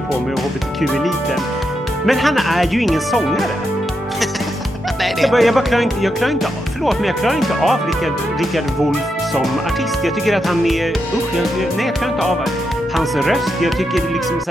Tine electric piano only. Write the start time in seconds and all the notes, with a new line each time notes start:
Already playing: F#3 A3 D4 A4
0.61 F#3 B3 D4 A4
1.24 F#3 B3 D4 A4
1.74 F#3 B3 D4 A4
2.87 G3 B3 D4 A4
3.25 G3 B3 D4 A4
3.75 G3 B3 D4 G4
3.83 A4
4.89 E3 B3 C#4 A4
5.27 E3 B3 C#4 A4
5.78 E3 B3 C#4 A4
6.91 F#3 A3 D4 A4
7.29 F#3 A3 D4 A4
7.79 F#3 A3 D4 A4
8.67 E3 A3 C#4 A4
9.30 E3 A3 C#4 A4
9.81 E3 A3 C#4 A4
10.94 F3 C4 D4 A#4
11.33 F3 C4 D4 A#4
11.96 F3 C4 D4 A#4
12.96 F#3 B3 C#4 B4
13.34 F#3 B3 C#4 B4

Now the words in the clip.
på mig och hbtq-eliten. Men han är ju ingen sångare. Nej, Jag, bara, jag, bara klarar inte, jag klarar inte av, förlåt, men jag klarar inte av Rickard, Rickard Wolff som artist. Jag tycker att han är, usch, jag, nej, jag klarar inte av hans röst. Jag tycker liksom så